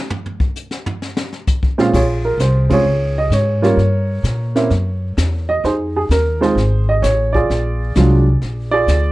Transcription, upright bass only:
1.94 2.37 A#1 medium
2.38 2.83 C2 medium
2.85 3.29 C#2 medium
3.30 3.76 G#2 medium
3.77 4.22 G2 medium
4.23 4.69 A#2 medium
4.70 5.15 F#2 medium
5.17 5.62 E2 medium
5.64 6.08 F2 medium
6.09 6.54 D#2 medium
6.55 7.01 G#1 medium
7.02 7.47 A1 medium
7.50 7.94 A#1 medium
7.96 8.40 C2 medium
8.42 8.86 A#1 medium
8.87 9.12 D2 medium

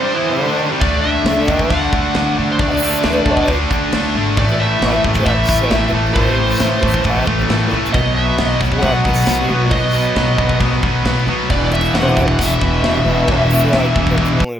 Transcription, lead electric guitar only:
0.00 0.56 C5 medium
0.81 1.02 D5 medium
1.01 1.44 E5 loud
1.70 2.33 F#5 loud
2.52 2.59 C5 medium
2.60 3.45 D5 loud
4.38 4.61 D5 loud
4.60 5.01 E5 loud
5.26 5.89 E5 loud
6.14 7.00 C5 loud
7.93 8.16 D#5 medium
8.14 8.56 E5 loud
8.79 9.44 F#5 loud
9.71 10.57 D#5 loud
11.51 11.71 D5 medium
11.73 11.94 E5 medium
11.95 12.41 F#5 loud
12.43 14.45 E5 medium

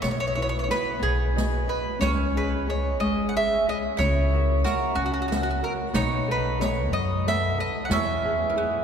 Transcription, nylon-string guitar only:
0.02 0.68 B3 medium
0.37 0.67 E4 soft
0.37 0.67 F#4 soft
0.37 0.68 B4 medium
0.68 0.94 E4 soft
0.68 0.94 F#4 soft
0.68 0.95 B4 soft
0.99 1.66 B3 medium
1.35 1.66 F#4 soft
1.35 1.66 B4 soft
1.35 1.67 D#5 soft
1.67 1.93 F#4 soft
1.67 1.94 B4 soft
1.67 1.94 D#5 soft
1.99 2.66 C#4 medium
2.36 2.66 G#4 soft
2.36 2.67 C#5 soft
2.36 2.68 D#5 soft
2.67 3.22 G#4 soft
2.67 3.22 C#5 soft
2.67 3.22 D#5 soft
3.00 3.65 G#3 medium
3.37 3.67 G#4 medium
3.37 3.67 C#5 soft
3.68 3.93 G#4 soft
3.68 3.93 C#5 soft
3.68 3.93 D#5 soft
3.99 4.64 C#4 medium
4.33 4.64 F#4 soft
4.33 4.64 A#4 soft
4.33 4.65 E5 medium
4.65 5.18 F#4 soft
4.65 5.19 A#4 soft
4.65 5.19 E5 soft
4.95 5.60 C#4 medium
5.31 5.61 F#4 medium
5.31 5.61 A#4 soft
5.31 5.62 E5 medium
5.62 5.87 F#4 soft
5.62 5.88 A#4 soft
5.62 5.88 E5 soft
5.93 6.58 B3 medium
6.28 6.58 A4 soft
6.28 6.59 B4 soft
6.28 6.59 D#5 soft
6.59 7.13 A4 soft
6.59 7.13 B4 soft
6.59 7.14 D#5 soft
6.92 7.57 F#3 medium
7.27 7.57 A4 medium
7.27 7.57 B4 medium
7.27 7.58 F#5 medium
7.58 7.84 A4 soft
7.58 7.83 B4 soft
7.58 7.84 D#5 soft
7.89 8.54 E3 medium
8.24 8.75 B3 soft
8.24 8.55 E4 soft
8.24 8.55 G#4 soft
8.56 8.84 E4 soft
8.56 8.84 G#4 soft

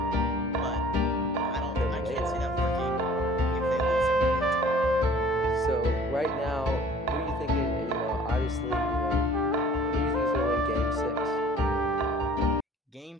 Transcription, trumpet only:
2.18 2.81 F4 medium
2.79 2.99 G4 medium
2.99 3.56 A4 medium
3.61 3.79 C5 medium
3.79 4.37 C5 medium
4.41 4.64 D5 medium
4.62 5.03 C5 medium
5.04 5.81 A4 medium
8.71 9.28 F4 medium
9.33 9.54 G4 medium
9.52 10.17 A4 medium
10.15 10.35 C5 medium
10.35 10.92 D5 medium
10.97 11.06 A4 medium
11.17 11.55 A4 medium
11.57 12.35 G4 medium

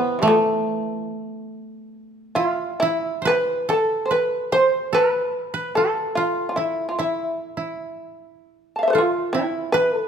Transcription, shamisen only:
0.00 0.24 B3 medium
0.19 0.25 C3 soft
0.19 0.33 E3 soft
0.26 0.37 F3 soft
0.26 3.24 A3 medium
2.35 2.78 F4 medium
2.80 3.22 E4 medium
3.27 3.66 B4 medium
3.70 4.01 A4 medium
4.06 4.11 C5 soft
4.12 4.50 B4 medium
4.52 4.91 C5 medium
4.94 5.72 B4 medium
5.75 6.13 A4 medium
6.15 6.46 F4 medium
6.49 6.56 F4 soft
6.56 6.87 E4 medium
6.89 6.96 F4 soft
6.99 7.73 E4 medium
8.76 8.87 F5 soft
8.76 8.83 A5 soft
8.83 8.94 E5 soft
8.88 8.98 B4 soft
8.88 8.93 C5 soft
8.93 9.04 A4 soft
8.98 9.32 F4 medium
9.33 9.68 E4 medium
9.72 9.95 B4 medium
9.95 10.07 A4 medium

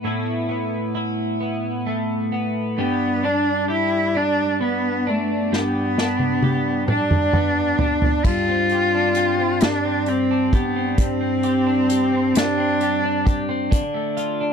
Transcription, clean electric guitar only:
0.00 1.85 A3 soft
0.00 0.48 B3 soft
0.04 2.78 A2 medium
0.04 0.94 E4 soft
0.49 1.40 B3 soft
0.95 2.78 E4 medium
1.40 2.32 B3 soft
1.87 2.87 A3 soft
2.32 3.23 B3 soft
2.78 5.51 G2 medium
2.78 3.68 G4 medium
3.23 4.15 D4 soft
3.68 5.53 G4 medium
4.15 5.07 D4 soft
4.61 7.34 B3 soft
5.07 5.98 D4 soft
5.52 8.25 G2 medium
5.52 6.43 G4 soft
5.99 6.89 D4 soft
6.44 8.72 G4 soft
6.90 7.80 D4 soft
7.35 8.35 B3 soft
7.80 8.52 D4 soft
8.26 9.61 G2 medium
8.49 9.38 C4 soft
8.72 9.15 G4 soft
8.95 10.31 D4 soft
9.17 10.07 G4 soft
9.39 9.84 C4 soft
9.62 10.97 G2 medium
9.85 10.75 C4 soft
10.08 10.52 G4 soft
10.31 11.66 D4 soft
10.53 11.43 G4 soft
10.76 11.20 C4 soft
10.98 12.33 G2 medium
11.21 12.11 C4 soft
11.44 11.88 G4 medium
11.67 13.03 D4 soft
11.89 12.79 G4 medium
12.12 12.57 C4 soft
12.34 13.81 G2 medium
12.58 13.48 C4 medium
12.81 13.24 G4 medium
13.03 14.40 D4 soft
13.25 13.81 G4 medium
13.49 13.81 C4 soft
13.71 14.52 D3 medium
13.94 14.52 A3 soft
14.17 14.52 F4 medium
14.41 14.52 D4 medium

